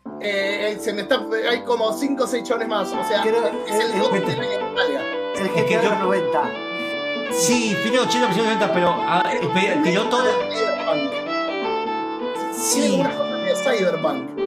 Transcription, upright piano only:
X:1
M:4/4
L:1/8
Q:"Swing" 1/4=166
K:Glyd
V:1 name="Upright piano" clef=bass
D,,2 [DEA]2 [DEA]2 [DEA]2 | G,,2 [B,EG]2 [B,EG]2 [B,EG]2 | D,, A,, E, A, E, A,, D, A, | G,, D, D E D D, B, E |
D,, A,, E, A, E, A,, D, A, | A,, E, E C E E, C E | D,, A,, E, A, E, A,, D, A, | G,, D, B, D B, D, E, D |
D,, A,, E, A, E, A,, D, A, | D,, A,, F, A, F, A,, D, A, |]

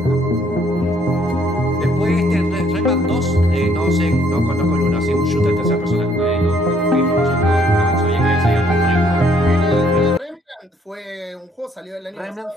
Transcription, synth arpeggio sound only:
X:1
M:4/4
L:1/8
Q:1/4=118
K:Fm
V:1 name="Synth arpeggio sound" clef=bass
C, B,, F, F,, C, F,, C, C, | F,, F,, F, C C, F,, A,, F, | C, B,, F, F,, C, A,, F, B,, | F,, F,, F, C C, F,, A,, F, |
C, B,, F, F,, C, F,, C, C, |]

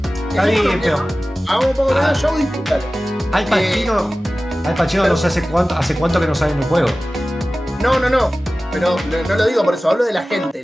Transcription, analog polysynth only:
X:1
M:4/4
L:1/16
Q:1/4=114
K:F#mix
V:1 name="Analog polysynth"
[A,CEFA]3 [A,CEFA]6- [A,CEFA] z4 [A,CEFA]2 | [B,DFGB]3 z [B,DFGc]2 [B,DFGB]6- [B,DFGB] z3 | [B,DEGB]3 [B,DEGB]6- [B,DEGB] z4 [B,DEGB]2 | [B,C^EGB]3 z [B,CEGB]2 [B,CEGB]6- [B,CEGB] z3 |
[A,CEFA]3 [A,CEFA]6- [A,CEFA] z4 [A,CEFc]2 |]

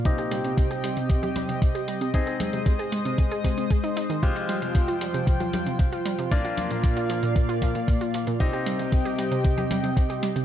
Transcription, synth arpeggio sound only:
X:1
M:4/4
L:1/16
Q:1/4=115
K:Cm
V:1 name="Synth arpeggio sound" clef=bass
C, G G, C, C, G G, C, C, G G, C, C, G G, C, | C, A A, C, C, A A, C, C, A C, C A E E E, | C, F G, C, C, F G, C, C, F G, C, C, F G, C, | B,, F F, B,, B,, F F, B,, B,, F F, B,, B,, F F, B,, |
C, G G, C, C, G G, C, C, G G, C, C, G G, C, |]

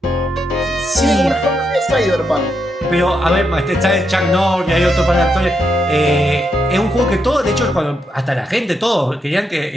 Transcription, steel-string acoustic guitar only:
X:1
M:4/4
L:1/8
Q:"Swing" 1/4=130
K:Fm
V:1 name="Steel-string acoustic guitar"
[F,CEA] z [F,CEA] z [E,B,DGB] z [E,B,DGB] z | [E,_G,CEA] z [E,G,CEA] z [D,A,CFA] z [D,A,CFA] z | [D,_G,B,D_G] z [D,G,B,DG] z [C,=G,C=E=G] z [C,G,CEG] z | [F,CEA] z [F,CEA] z [F,CEA] z [F,CEA] z |
[F,CEA] z6 z |]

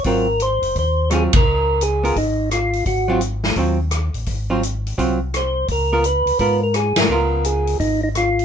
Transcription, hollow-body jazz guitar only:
X:1
M:4/4
L:1/8
Q:"Swing" 1/4=170
K:Abmix
V:1 name="Hollow-body jazz guitar"
[G,CF] z4 z [G,CF] z | z3 [_CFB] z4 | z [G,CF] z2 [G,CF] z3 | z [G,CF] z2 [G,CF] z3 |
z [_CFB] z2 [CFB] z3 | [_CFB]4- [CFB] z3 |]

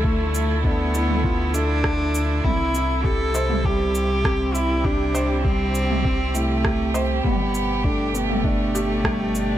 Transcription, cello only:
X:1
M:4/4
L:1/8
Q:1/4=100
K:C
V:1 name="Cello"
A,2 B,3 D3 | E2 A2 G3 E | D2 C3 A,3 | B,2 D A,4- A, |]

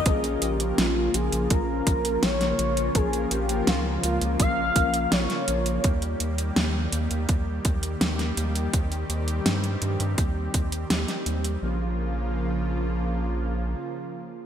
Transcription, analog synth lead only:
X:1
M:4/4
L:1/8
Q:1/4=83
K:Bbdor
V:1 name="Analog synth lead"
A G F A B2 d2 | A G F F f2 d2 | z8 | z8 |
z8 |]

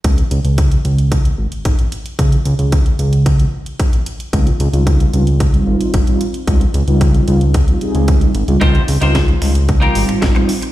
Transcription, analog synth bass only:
X:1
M:4/4
L:1/16
Q:1/4=112
K:Dblyd
V:1 name="Analog synth bass" clef=bass
D,, z D,, D,,2 z D,,3 z A,,, A,,, A,,, z3 | D,, z D,, D,,2 z D,,3 z6 z | D,, z D,, D,,2 z D,,3 z A,,, A,,, A,,, z3 | D,, z D,, D,,2 z D,,3 z2 D,,2 z A,,, D,, |
D,, z D,, D,,2 z D,,3 z A,,, A,,, A,,, z3 |]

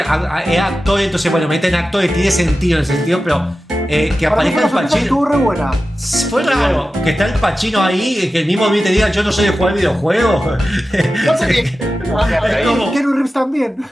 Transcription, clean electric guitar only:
X:1
M:4/4
L:1/16
Q:"Swing 16ths" 1/4=74
K:Dm
V:1 name="Clean electric guitar"
z2 [G,CEG] [G,CEG] z2 [G,CEG] [G,CEG] z2 [A,DFA] [A,DFA] z2 [A,DFA] [A,DFA] | z2 [A,CFA] [A,CFA] z2 [A,CFA] [A,CFA] z2 [B,_DFB] [B,DFB] z2 [B,DFB] [B,DFB] | z2 [G,CEG] [G,CEG] z2 [G,CEG] [G,CEG] z2 [A,DFA] [A,DFA] z2 [A,DFA] [A,DFA] | z2 [A,CFA] [A,CFA] z2 [A,CFA] [A,CFA] z2 [B,_DFB] [B,DFB] z2 [B,DFB] [B,DFB] |]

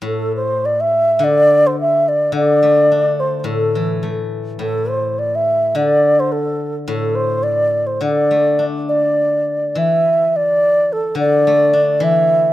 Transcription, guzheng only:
X:1
M:2/4
L:1/8
Q:1/4=105
K:none
V:1 name="Guzheng" clef=bass
A,,4 | D,4 | D, A, D2 | A,, E, A,2 |
A,,4 | D,4 | A,,4 | D, A, D2- |
D2 E,2- | E,3 D, | A, D E,2 |]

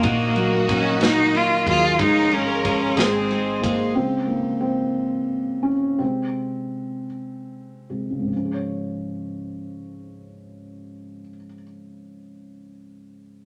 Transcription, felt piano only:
X:1
M:6/8
L:1/8
Q:3/8=57
K:Db
V:1 name="Felt piano"
z6 | z4 z B, | C B, C3 D | C4 z2 |
z6 | z6 |]
V:2 name="Felt piano" clef=bass
B, G, B, E B, G, | A, A, A, A, A, A, | [D,A,F]6 | [C,A,]3 z2 [C,A,C] |
[D,,A,,F,DAd]6- | [D,,A,,F,DAd]6 |]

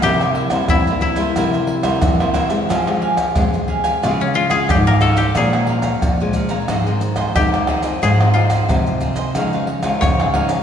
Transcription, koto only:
X:1
M:4/4
L:1/16
Q:1/4=90
K:Fm
V:1 name="Koto"
G4 =E2 E8 z2 | z8 z D F A G B =A G | A6 z6 G4 | A2 F2 z8 d4 |]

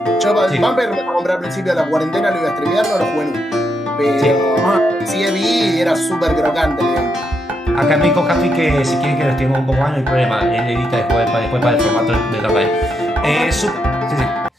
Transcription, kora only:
X:1
M:12/8
L:1/16
Q:3/8=116
K:F
V:1 name="Kora"
f2 d2 G6 c4 z2 E6 G2- | G2 d2 G4 F2 c4 e2 d6 f2- | f2 d2 G4 F2 c4 F,2 E6 G2- | G2 e2 G4 F2 c4 c2 d4 e2 a2- |
a2 e2 G4 F2 c4 z2 E4 F2 B2- | B2 e2 G4 F2 c4 c2 d4 e4- | e2 f g f e f e d c B c B A G F G F A G F E D C |]
V:2 name="Kora" clef=bass
F,4 z2 F,4 C2 z4 C,4 E4 | F,4 z2 F,4 C2 z4 B,,4 D4 | F,4 z2 F,4 C2 z4 C,4 E4 | F,4 z2 F,4 C2 z4 B,,4 D4 |
F,4 z2 F,4 C2 z4 C,4 E4 | F,4 z2 F,4 C2 z4 B,,4 D4 | F,4 z2 F,4 C2 z4 C,4 E4 |]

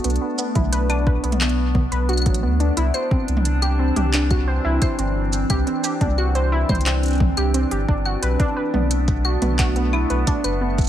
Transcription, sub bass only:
X:1
M:4/4
L:1/16
Q:1/4=88
K:Bphr
V:1 name="Sub bass" clef=bass
B,,, z2 B,,,4 B,,,4 B,,,2 A,,, D,,2 | C,, z2 C,,4 C,,4 C,, z G,,,3 | C,, z2 C,,4 C,,4 C,,2 G,,, G,,,2 | B,,, z2 B,,,4 B,,,4 B,,, z F,,,3 |]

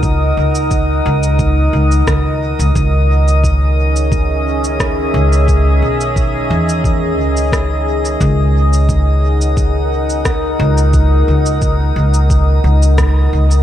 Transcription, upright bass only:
X:1
M:4/4
L:1/16
Q:"Swing 16ths" 1/4=88
K:D#phr
V:1 name="Upright bass" clef=bass
C,,2 C,,4 C,,4 C,,2 C,,3 C,, | C,,12- C,,2 C,,2- | C,,2 B,,,4 E,,4 C,,6 | C,,12- C,,2 C,,2- |
C,,2 C,,4 C,,4 C,,4 C,,2 |]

